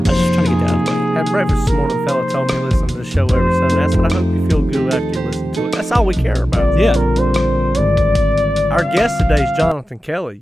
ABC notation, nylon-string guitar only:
X:1
M:4/4
L:1/16
Q:"Swing 16ths" 1/4=74
K:Fm
V:1 name="Nylon-string guitar"
z16 | z6 z [CG] [E=A] [Gc]2 [EA]4- [EA] | z16 |]